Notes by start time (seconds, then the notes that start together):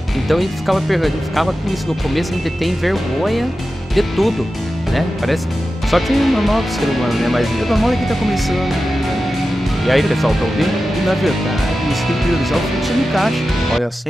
0.07 G#1 G#2 D#3 G#3, kick, closed hi-hat
0.40 G#2 D#3 G#4, closed hi-hat
0.71 D#2 G#2 D#3 D#4, closed hi-hat
1.03 G#2 D#3 C4, kick, snare, closed hi-hat
1.35 G1 G#2 D#3 G#3, closed hi-hat
1.66 G#2 D#3 C4, closed hi-hat
1.98 F1 F2 C3 F3, kick, closed hi-hat
2.30 F1 F2 C3 A4, closed hi-hat
2.62 F1 F2 C3 F4, closed hi-hat
2.94 F2 C3 C4, snare, closed hi-hat
3.26 F1 F2 C3 F3, closed hi-hat
3.58 F1 F2 C3 C4, closed hi-hat
3.90 A1 A2 E3 A3, kick, closed hi-hat
4.22 A2 E3 A4, closed hi-hat
4.54 E2 A2 E3 E4, closed hi-hat
4.86 A2 E3 C4, kick, snare, closed hi-hat
5.18 E2 A2 E3, closed hi-hat
5.50 A2 E3 C4, closed hi-hat
5.82 A1 A2 E3 A3, kick, crash
5.88 A4
6.14 E2 A2 E3 A3 E4, closed hi-hat
6.47 A1 A2 E3 A3 B3 C#4, kick, closed hi-hat
6.52 B4
6.78 A1 A2 E3 A3, snare, closed hi-hat
6.83 C#4 C#5
7.11 A1 A2 E3 A3, closed hi-hat
7.38 D5
7.43 E1 A2 E3 A3 E4, closed hi-hat
7.49 E5
7.76 F#1 F#2 C#3 F#3 F#4, kick, closed hi-hat
7.80 F#5
8.07 F#1 F#2 C#3 F#3 F#4, closed hi-hat
8.39 F#1 F#2 C#3 F#3 C#4, kick, closed hi-hat
8.71 C#2 F#2 C#3 F#3 F#4 F#5, snare, closed hi-hat
9.03 A#1 F#2 C#3 F#3 A#3, closed hi-hat
9.34 F#2 C#3 F#3, closed hi-hat
9.66 G#1 G#2 D#3 G#3 A#3 A#4, kick, closed hi-hat
9.98 D#2 G#2 D#3 G#3 G#4, closed hi-hat
10.29 G#1 G#2 D#3 G#3 C4 C5, kick, closed hi-hat
10.61 G#1 G#2 D#3 G#3 D4 D5, snare, closed hi-hat
10.93 G#1 G#2 D#3 G#3 C4, closed hi-hat
11.24 G#1 G#2 D#3 G#3 D#4 D#5, closed hi-hat
11.57 B1 B2 F#3 B3 E4 E5, kick, closed hi-hat
11.89 B1 B2 F#3 B3 F#4, closed hi-hat
12.21 B1 B2 F#3 B3 D4, kick, closed hi-hat
12.53 F#1 B2 F#3 B3 D4 D5, snare, closed hi-hat
12.86 D#2 B2 F#3 B3, closed hi-hat
13.17 B2 F#3 B3, closed hi-hat
13.49 E1 E3 G#3 B3 E4 G#4 B4, kick, crash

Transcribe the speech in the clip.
Então a gente ficava, a gente ficava com isso no começo, a gente tem vergonha de tudo, né? Parece que- só que é normal do ser humano, né? Mas É normal de quem tá começando. né? Né? E aí, pessoal, estão ouvindo? E na verdade, você tem que priorizar o fluxo de caixa. Olha só.